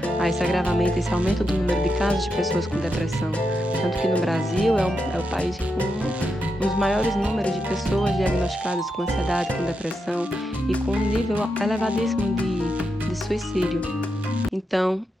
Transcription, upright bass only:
0.00 0.60 D2 loud
0.65 1.23 A1 medium
1.27 2.24 B1 loud
2.30 2.88 E2 loud
2.92 3.89 A1 medium
3.95 4.53 A2 loud
4.57 5.53 D2 medium
5.59 5.98 D2 medium
6.01 6.20 A1 medium
6.21 7.18 G1 medium
7.24 7.82 D2 loud
7.85 8.24 C2 loud
8.27 8.42 C2 loud
9.08 9.24 C2 loud
9.49 9.65 C2 loud
10.52 11.11 C2 medium
11.15 12.12 D#2 medium
12.18 12.76 A#1 loud
12.80 13.77 G#1 medium
13.83 14.41 G#2 loud
14.45 14.48 B1 medium

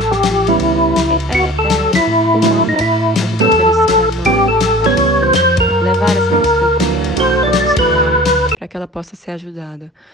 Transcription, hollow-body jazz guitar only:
0.48 0.95 G3 medium
0.48 0.95 B3 medium
0.48 0.96 C#4 medium
2.44 2.65 D3 medium
2.44 2.65 F#3 medium
2.44 2.65 C4 medium
2.44 2.65 E4 medium
3.40 3.51 G3 medium
3.40 3.52 B3 medium
3.40 3.52 C#4 medium
4.26 4.47 G3 medium
4.26 4.47 B3 medium
4.26 4.48 C#4 medium
4.86 5.32 G3 medium
4.86 5.33 B3 medium
4.86 5.33 C#4 medium
6.32 6.43 E3 medium
6.32 6.44 A#3 medium
6.32 6.44 D4 medium
6.80 7.17 E3 soft
6.80 7.16 A#3 medium
6.80 7.16 D4 medium
7.16 8.18 A3 medium
7.16 8.19 D4 medium
7.16 8.19 F#4 medium

